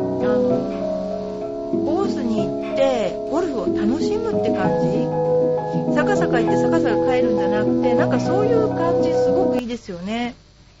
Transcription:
0.00 0.46 B1 medium
0.00 0.39 F#2 soft
0.00 0.20 B3 medium
0.00 0.52 D#4 medium
0.00 0.39 F#4 medium
0.00 0.21 B4 medium
0.00 0.52 D#5 medium
0.00 0.50 E5 soft
0.00 0.52 F#5 medium
0.20 0.50 B3 medium
0.20 0.50 B4 medium
0.50 2.34 C#2 medium
0.50 0.99 E5 medium
0.80 1.29 D#5 soft
1.11 1.40 E5 soft
1.41 1.92 E5 medium
1.73 2.24 G#2 soft
1.73 2.25 E4 soft
2.04 2.57 G#3 soft
2.04 2.58 G#4 soft
2.37 4.29 C#2 soft
2.37 2.90 E5 soft
2.71 3.23 D#5 soft
3.02 3.33 E5 soft
3.35 3.88 E5 soft
3.66 4.20 G#2 soft
3.66 4.20 E4 soft
4.00 4.33 G#3 soft
4.00 4.33 G#4 soft
4.33 6.13 G#2 medium
4.33 4.58 D#5 soft
4.48 4.73 D#4 soft
4.64 4.79 D#3 soft
4.64 4.78 B4 soft
4.64 4.79 G#5 medium
4.81 5.05 D#3 medium
4.95 5.20 D#4 soft
5.11 5.24 B4 soft
5.11 5.26 G#5 soft
5.26 5.51 B4 soft
5.41 5.66 D#4 soft
5.57 5.71 B4 soft
5.57 5.71 G#5 medium
5.73 5.97 D#3 soft
5.87 6.17 B3 soft
5.87 6.11 D#4 medium
6.00 6.15 B4 soft
6.00 6.15 G#5 soft
6.16 7.90 E2 medium
6.16 6.40 E5 medium
6.31 6.55 E4 soft
6.47 6.58 B2 soft
6.47 6.61 B4 soft
6.47 6.61 G#5 medium
6.60 6.85 B2 medium
6.76 7.00 E4 medium
6.89 7.03 B4 soft
6.89 7.04 G#5 soft
7.05 7.30 B4 medium
7.22 7.46 E4 medium
7.37 7.50 B4 soft
7.37 7.50 G#5 medium
7.53 7.75 B2 medium
7.67 7.95 B3 medium
7.67 7.89 E4 medium
7.83 7.95 B4 soft
7.83 7.95 G#5 soft
7.97 9.59 B1 medium
7.97 8.19 D#5 medium
8.12 8.34 D#4 soft
8.25 8.38 F#2 medium
8.25 8.38 B4 medium
8.25 8.38 F#5 medium
8.40 8.63 F#2 medium
8.56 8.78 D#4 medium
8.71 8.83 B4 soft
8.71 8.83 F#5 medium
8.85 9.08 B4 medium
9.00 9.22 D#4 medium
9.14 9.26 B4 medium
9.14 9.27 F#5 medium
9.28 9.51 F#2 medium
9.42 9.59 B3 medium
9.42 9.59 D#4 medium

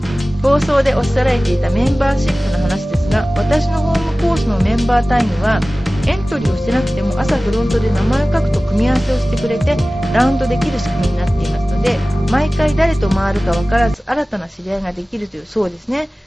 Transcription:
0.00 1.00 G1 loud
0.00 0.98 D3 loud
0.00 0.99 G3 medium
0.00 13.13 G3 medium
0.00 0.99 A#3 medium
0.00 1.00 F4 loud
0.00 13.94 F4 medium
0.00 13.94 D6 medium
0.00 snare soft
0.00 maracas soft
0.19 closed hi-hat medium
0.19 maracas medium
0.44 maracas soft
0.61 snare loud
0.61 closed hi-hat medium
0.61 maracas soft
0.85 closed hi-hat soft
0.85 maracas soft
1.02 2.66 G1 medium
1.02 1.82 D3 medium
1.02 1.83 G3 medium
1.02 1.83 A#3 medium
1.02 1.83 G4 loud
1.02 1.47 A#4 medium
1.02 closed hi-hat medium
1.02 maracas loud
1.28 snare soft
1.28 maracas soft
1.45 2.31 C5 medium
1.45 closed hi-hat medium
1.45 maracas soft
1.69 maracas soft
1.85 3.06 D3 medium
1.85 3.07 G3 medium
1.85 3.07 A#3 medium
1.85 3.08 D4 medium
1.85 kick medium
1.85 closed hi-hat medium
1.85 maracas medium
2.11 maracas soft
2.28 3.15 D5 medium
2.28 snare loud
2.28 open hi-hat medium
2.28 maracas medium
2.52 maracas soft
2.70 closed hi-hat medium
2.70 maracas loud
2.94 4.33 G1 medium
2.94 kick medium
2.94 maracas soft
3.10 4.31 D3 loud
3.10 4.32 G3 medium
3.10 4.33 A#3 medium
3.10 4.33 F4 loud
3.10 3.98 F5 loud
3.10 kick loud
3.10 closed hi-hat medium
3.10 maracas soft
3.36 snare soft
3.36 maracas soft
3.53 closed hi-hat medium
3.53 maracas medium
3.77 maracas soft
3.95 4.74 A#4 medium
3.95 snare loud
3.95 closed hi-hat medium
3.95 maracas soft
4.19 snare soft
4.19 maracas soft
4.36 5.16 G1 medium
4.36 5.16 D3 medium
4.36 5.16 G3 medium
4.36 5.17 A#3 medium
4.36 5.17 G4 medium
4.36 closed hi-hat medium
4.36 maracas medium
4.60 kick medium
4.60 maracas soft
4.78 closed hi-hat medium
4.78 maracas medium
5.03 maracas soft
5.18 5.81 G1 loud
5.18 6.40 D3 medium
5.18 6.40 G3 medium
5.18 6.41 A#3 medium
5.18 6.42 D4 medium
5.18 snare loud
5.18 closed hi-hat medium
5.18 maracas medium
5.44 maracas soft
5.62 snare loud
5.62 closed hi-hat medium
5.62 maracas medium
5.86 6.01 G1 loud
5.86 snare loud
5.86 closed hi-hat medium
5.86 maracas soft
6.03 6.24 G1 medium
6.03 kick medium
6.03 closed hi-hat medium
6.03 maracas medium
6.27 maracas soft
6.43 7.67 G1 loud
6.43 7.65 D3 loud
6.43 7.65 F3 medium
6.43 7.66 A#3 medium
6.43 7.67 F4 loud
6.43 7.31 C5 loud
6.43 kick loud
6.43 closed hi-hat medium
6.43 maracas medium
6.70 snare soft
6.70 maracas soft
6.87 closed hi-hat medium
6.87 maracas medium
7.11 maracas soft
7.28 snare loud
7.28 closed hi-hat medium
7.28 maracas medium
7.53 closed hi-hat soft
7.53 maracas soft
7.69 9.33 G1 loud
7.69 8.49 D3 medium
7.69 8.50 F3 medium
7.69 8.50 A#3 medium
7.69 8.50 G4 loud
7.69 closed hi-hat medium
7.69 maracas loud
7.95 snare soft
7.95 maracas soft
8.12 9.33 D5 loud
8.12 closed hi-hat medium
8.12 maracas medium
8.37 maracas soft
8.52 9.73 D3 medium
8.52 9.74 F3 medium
8.52 9.75 A#3 medium
8.52 9.75 F4 medium
8.52 kick medium
8.52 closed hi-hat medium
8.52 maracas medium
8.78 maracas soft
8.95 snare loud
8.95 open hi-hat medium
8.95 maracas medium
9.19 maracas soft
9.37 9.80 D#5 loud
9.37 closed hi-hat medium
9.37 maracas medium
9.61 11.00 G1 medium
9.61 kick medium
9.61 maracas soft
9.77 10.98 D3 loud
9.77 10.99 F3 medium
9.77 10.99 A#3 medium
9.77 11.00 F4 loud
9.77 12.25 F5 loud
9.77 kick loud
9.77 closed hi-hat medium
9.77 maracas soft
10.02 snare soft
10.02 maracas soft
10.20 closed hi-hat medium
10.20 maracas medium
10.44 maracas soft
10.62 snare loud
10.62 closed hi-hat medium
10.62 maracas medium
10.86 snare soft
10.86 maracas soft
11.03 11.83 G1 loud
11.03 11.83 D3 medium
11.03 11.83 F3 medium
11.03 11.83 A#3 medium
11.03 11.84 G4 loud
11.03 closed hi-hat medium
11.03 maracas medium
11.27 kick medium
11.27 maracas soft
11.44 closed hi-hat medium
11.44 maracas medium
11.68 maracas soft
11.85 13.08 G1 medium
11.85 snare loud
11.85 closed hi-hat medium
11.85 maracas medium
12.08 13.06 D3 medium
12.08 13.07 F3 medium
12.08 13.07 A#3 medium
12.08 13.08 G4 medium
12.08 maracas soft
12.28 closed hi-hat medium
12.28 maracas medium
12.52 closed hi-hat soft
12.52 maracas soft
12.68 maracas medium
12.93 maracas soft
13.10 13.94 G1 loud
13.10 13.94 D3 loud
13.10 13.94 G3 medium
13.10 13.94 A#3 medium
13.10 13.94 F4 loud
13.10 kick loud
13.10 closed hi-hat medium
13.10 maracas soft
13.35 snare soft
13.35 maracas soft
13.53 closed hi-hat medium
13.53 maracas loud
13.78 maracas soft

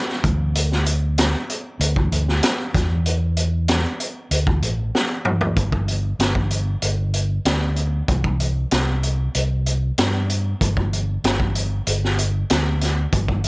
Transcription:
0.09 snare soft
0.24 1.34 D2 loud
0.24 kick loud
0.24 closed hi-hat medium
0.55 closed hi-hat medium
0.72 snare soft
0.86 closed hi-hat medium
1.18 snare loud
1.18 closed hi-hat loud
1.50 closed hi-hat medium
1.80 2.08 D2 loud
1.80 closed hi-hat medium
1.96 kick medium
2.12 2.39 D2 medium
2.12 closed hi-hat medium
2.28 snare soft
2.43 snare loud
2.43 closed hi-hat loud
2.75 3.84 E2 medium
2.75 kick medium
2.75 snare soft
2.75 closed hi-hat medium
3.06 closed hi-hat medium
3.37 closed hi-hat medium
3.68 snare loud
3.68 closed hi-hat loud
4.00 closed hi-hat medium
4.31 4.63 D2 medium
4.31 closed hi-hat medium
4.47 kick medium
4.62 4.90 A1 medium
4.62 closed hi-hat medium
4.95 snare medium
5.25 mid tom medium
5.41 floor tom medium
5.57 6.12 G1 medium
5.57 kick loud
5.57 closed hi-hat medium
5.72 kick medium
5.88 closed hi-hat medium
6.19 6.75 G1 medium
6.19 snare loud
6.19 closed hi-hat medium
6.35 kick medium
6.50 closed hi-hat medium
6.82 7.38 G1 medium
6.82 closed hi-hat medium
7.14 closed hi-hat medium
7.45 8.01 D2 medium
7.45 snare loud
7.45 closed hi-hat medium
7.76 closed hi-hat medium
8.08 8.64 C2 medium
8.08 kick medium
8.08 closed hi-hat medium
8.24 kick medium
8.40 closed hi-hat medium
8.71 9.27 C2 medium
8.71 snare loud
8.71 closed hi-hat medium
9.03 closed hi-hat medium
9.35 9.90 C2 medium
9.35 closed hi-hat medium
9.66 closed hi-hat medium
9.98 10.53 G2 medium
9.98 snare loud
9.98 closed hi-hat medium
10.30 closed hi-hat medium
10.61 11.16 G1 medium
10.61 kick loud
10.61 closed hi-hat medium
10.77 kick medium
10.93 closed hi-hat medium
11.24 11.79 G1 medium
11.24 snare loud
11.24 closed hi-hat medium
11.40 kick medium
11.55 closed hi-hat medium
11.87 12.42 G1 loud
11.87 closed hi-hat medium
12.04 snare soft
12.19 closed hi-hat medium
12.50 13.05 D2 medium
12.50 snare loud
12.50 closed hi-hat medium
12.81 snare soft
12.81 closed hi-hat medium
13.12 13.47 G1 loud
13.12 kick loud
13.12 closed hi-hat medium
13.28 kick medium
13.44 closed hi-hat medium

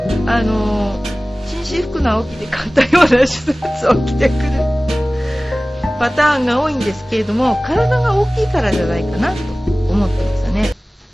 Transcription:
0.00 0.10 F4 medium
0.00 0.10 G4 soft
0.00 1.66 B4 medium
0.00 0.11 C5 medium
0.00 0.11 D5 medium
0.00 1.66 D#5 medium
0.05 1.96 G1 medium
0.05 3.90 G3 soft
0.05 3.92 B3 soft
0.05 brush sweep soft
0.05 snare soft
0.12 3.92 D#4 soft
0.17 1.68 F4 medium
1.04 brush sweep soft
1.04 snare soft
1.04 hi-hat pedal medium
1.68 3.92 C#4 soft
1.68 3.93 F4 soft
1.68 3.93 G4 soft
2.00 3.88 D#2 medium
2.00 brush sweep soft
2.97 brush sweep soft
2.97 snare soft
2.97 hi-hat pedal soft
3.62 4.57 D#5 medium
3.62 4.60 G5 medium
3.91 5.80 C2 medium
3.91 7.76 A#3 soft
3.91 7.76 C4 soft
3.91 7.76 D#4 soft
3.91 7.77 G4 medium
3.91 brush sweep soft
4.58 4.90 D#5 medium
4.88 5.55 A#4 medium
4.88 brush sweep soft
4.88 snare soft
4.88 hi-hat pedal soft
5.52 5.85 C5 medium
5.83 7.72 G1 medium
5.83 7.73 D#5 medium
5.83 6.76 A5 medium
5.83 brush sweep soft
6.80 brush sweep soft
6.80 snare soft
6.80 hi-hat pedal medium
7.45 7.77 G5 medium
7.75 9.63 B1 medium
7.75 9.64 D#5 medium
7.75 8.68 F#5 medium
7.75 brush sweep soft
8.71 10.72 A3 medium
8.71 10.72 C#4 soft
8.71 9.66 D#4 soft
8.71 10.72 G#4 medium
8.71 brush sweep soft
8.71 snare soft
8.71 hi-hat pedal soft
9.36 snare soft
9.67 10.72 F#1 medium
9.67 10.72 D#4 soft
9.67 10.72 F4 soft
9.67 10.72 A4 soft
9.67 brush sweep soft
10.17 10.72 C#5 soft
10.63 10.72 B4 soft
10.63 brush sweep soft
10.63 snare soft
10.63 hi-hat pedal medium

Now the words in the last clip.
あの、紳士服の青木で買ったようなスーツを着てくるパターンが多いんですけれども、体が大きいからじゃないかなと思ってますよね。